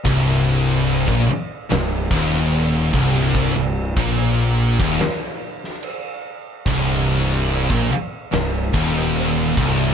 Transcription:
<<
  \new Staff \with { instrumentName = "Distorted electric guitar" } { \clef bass \time 4/4 \key c \minor \tempo 4 = 72 c,4~ c,16 bes,16 r8 c,8 ees,4 c,8~ | c,16 c,8 bes,4 ees,16 r2 | c,4~ c,16 bes,16 r8 c,8 ees,4 c,8 | }
  \new Staff \with { instrumentName = "Distorted electric guitar" } { \clef bass \time 4/4 \key c \minor c,4~ c,16 bes,16 r8 c,8 ees,4 c,8~ | c,16 c,8 bes,4 ees,16 r2 | c,4~ c,16 bes,16 r8 c,8 ees,4 c,8 | }
  \new Staff \with { instrumentName = "Distorted electric guitar" } { \clef bass \time 4/4 \key c \minor c,4~ c,16 bes,16 r8 c,8 ees,4 c,8~ | c,16 c,8 bes,4 ees,16 r2 | c,4~ c,16 bes,16 r8 c,8 ees,4 c,8 | }
  \new Staff \with { instrumentName = "Picked electric bass" } { \clef bass \time 4/4 \key c \minor c,,4~ c,,16 bes,,16 r8 c,,8 ees,,4 c,,8~ | c,,16 c,,8 bes,,4 ees,,16 r2 | c,,4~ c,,16 bes,,16 r8 c,,8 ees,,4 c,,8 | }
  \new DrumStaff \with { instrumentName = "Drums" } \drummode { \time 4/4 <cymc bd>4 cymc16 bd8. <cymc sn>8 bd16 sn16 cymc8 bd8 | <cymc bd>8. bd16 cymc8. bd16 <cymc sn>8. sn16 cymc4 | <cymc bd>4 cymc16 bd8. <cymc sn>8 bd8 cymc8 bd8 | }
>>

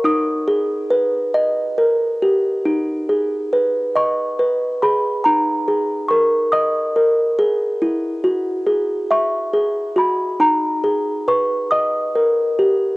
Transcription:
\new Staff \with { instrumentName = "Music box" } { \time 6/8 \key gis \minor \tempo 4. = 46 << { dis'''2 r4 | r4. cis'''4 b''8 | ais''4 cis'''8 dis'''4 r8 | r4. cis'''4 b''8 |
ais''4 cis'''8 dis'''4 r8 | } \\ { dis'8 gis'8 b'8 dis''8 ais'8 g'8 | dis'8 gis'8 b'8 dis''8 b'8 gis'8 | dis'8 gis'8 ais'8 dis''8 ais'8 gis'8 | e'8 fis'8 gis'8 e''8 gis'8 fis'8 |
dis'8 gis'8 b'8 dis''8 ais'8 g'8 | } >> }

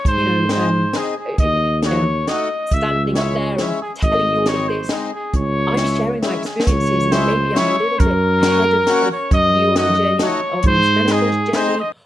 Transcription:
<<
  \new Staff \with { instrumentName = "Trumpet" } { \time 3/4 \key cis \minor \tempo 4 = 136 bis'4 bis'4 gis'8 gis'8 | dis''4 cis''4 dis''4 | e''4 cis''4 r8 gis'8 | dis''4 cis''8 bis'8 gis'8 gis'8 |
cis''2 r8 gis'8 | cis''4 bis'4 cis''4 | ais'2~ ais'8 cis''8 | dis''4 dis''4 cis''4 |
bis'4 gis'4 bis'8 dis''8 | }
  \new Staff \with { instrumentName = "Accordion" } { \time 3/4 \key cis \minor r4 <bis dis' gis'>8 r8 <bis dis' gis'>8 r8 | r4 <a dis' fis'>8 r8 <a dis' fis'>8 r8 | r4 <gis cis' e'>8 r8 <gis cis' e'>8 r8 | r4 <gis bis dis'>8 r8 <gis bis dis'>8 r8 |
r4 <gis cis' e'>8 r8 <gis cis' e'>8 r8 | r4 <gis cis' e'>8 r8 <gis cis' e'>8 r8 | r4 <ais cis' fis'>8 r8 <ais cis' fis'>8 r8 | r4 <a dis' fis'>8 r8 <a dis' fis'>8 r8 |
r4 <bis dis' gis'>8 r8 <bis dis' gis'>8 r8 | }
  \new Staff \with { instrumentName = "Tuba" } { \clef bass \time 3/4 \key cis \minor gis,2. | dis,2. | cis,2. | gis,,2. |
cis,2. | cis,2. | fis,2. | fis,2. |
gis,2. | }
  \new DrumStaff \with { instrumentName = "Drums" } \drummode { \time 3/4 <hh bd>4 <hh sn>4 <hh sn>4 | <hh bd>4 <hh sn>4 <hh sn>4 | <hh bd>4 <hh sn>4 <hh sn>4 | <hh bd>4 <hh sn>4 <hh sn>4 |
<hh bd>4 <hh sn>4 \tuplet 3/2 { <hh sn>16 r16 r16 sn16 r16 sn16 } | <hh bd>4 <hh sn>4 <hh sn>4 | <hh bd>4 <hh sn>4 <hh sn>4 | <hh bd>4 <hh sn>4 <hh sn>4 |
<hh bd>4 <hh sn>4 <hh sn>4 | }
>>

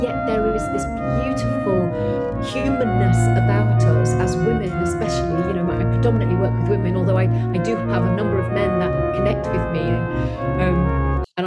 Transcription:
<<
  \new Staff \with { instrumentName = "Pipe organ" } { \time 6/8 \key ges \major \tempo 4. = 64 << { f''4. ees''4. | ces''8. des''16 ees''16 f''16 ges''4. | \key bes \minor ees''16 c''8. ges''8 f''8 ees''8 des''8 | bes'2~ bes'8 r8 |
c''16 des''16 ees''16 des''16 c''16 des''16 ees''4. | c''4. des''4. | } \\ { des'16 ees'16 f'16 ees'16 des'16 bes16 c'8. des'16 ees'16 f'16 | ees'16 des'8. aes'8 ges'8 f'8 ees'8 | ges'4. f'4. | ees'8 des'8 ges'8 f'16 ees'16 des'16 ees'16 f'16 ges'16 |
f'8 bes'8 aes'8 ges'8. f'16 ges'16 aes'16 | a'8 f'8 ees'8 f'16 ges'16 aes'16 bes'16 aes'16 ges'16 | } >> }
  \new Staff \with { instrumentName = "Pipe organ" } { \clef bass \time 6/8 \key ges \major <bes,, bes,>16 <g,, g,>8. <des, des>8 <c, c>8 <bes,, bes,>8 <aes,, aes,>8 | <aes,, aes,>8 <bes,, bes,>8 <ces, ces>8 <bes,, bes,>4. | \key bes \minor <ees, ees>8 <des, des>8 <ees, ees>8 <f, f>8 <c, c>8 <ees, ees>8 | <bes,, bes,>2~ <bes,, bes,>8 r8 |
r16 <bes,, bes,>8. <f, f>8 <ees, ees>8 <des, des>8 <c, c>8 | <a,, a,>8 <bes,, bes,>8 <c, c>8 <des, des>4. | }
>>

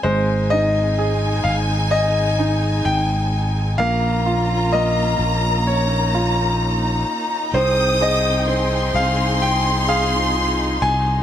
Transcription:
<<
  \new Staff \with { instrumentName = "Violin section" } { \time 4/4 \key aes \major \tempo 4 = 64 aes''1 | bes''1 | ees'''4 c'''2. | }
  \new Staff \with { instrumentName = "Grand piano" } { \time 4/4 \key aes \major c''8 ees''4 f''8 ees''4 g''4 | f''4 ees''4 des''4 r4 | c''8 ees''4 f''8 g''8 f''4 aes''8 | }
  \new Staff \with { instrumentName = "Grand piano" } { \time 4/4 \key aes \major aes8 ees'8 aes'4. ees'4. | bes8 f'8 bes4. f'4. | c'8 aes'8 c'4. aes'4. | }
  \new Staff \with { instrumentName = "String section" } { \time 4/4 \key aes \major << { ees'1 | f'2 ees'2 | <c c' aes'>1 | } \\ { <aes c'>1 | <bes des'>1 | g''2 f'2 | } >> }
  \new Staff \with { instrumentName = "Fretless electric bass" } { \clef bass \time 4/4 \key aes \major aes,,4. aes,,4. aes,,4 | bes,,4. bes,,2 r8 | c,4. c,2 c,8 | }
>>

